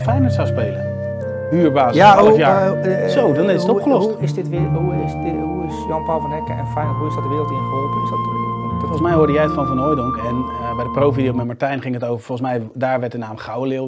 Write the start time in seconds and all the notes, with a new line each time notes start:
Already playing: F4
0.06 G2 D5
0.45 F4
0.85 A#3
1.21 A3 C5
1.59 A#3
1.98 D3
2.33 A#3 D5
2.72 F4
3.10 A#3
3.46 A3
3.82 A#3
4.20 D3
4.55 D#2 G5
4.95 D#4
5.33 A#3
5.70 A3 A#5
6.10 A#3
6.47 A#2
6.82 A#1 C6
7.19 F4
7.57 A#3
7.94 A3
8.31 A#3
8.70 F2
9.08 D#2 D6
9.47 F4
9.84 A#3
10.21 A3 C6
10.61 A#3
10.98 A#2
11.35 A#3 A#5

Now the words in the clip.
Feyenoord zou spelen? Huurbasis, een half jaar. eh, eh, Zo, dan is het hoe- opgelost. Hoe is, dit weer, hoe is, dit, hoe is Jan-Paul van Hekken en Feyenoord, hoe is dat de wereld ingeholpen? Is dat, eh, want dat, Volgens mij hoorde jij het van Van Hooijdonk en eh, bij de pro-video met Martijn ging het over, volgens mij daar werd de naam Gouwenleeuw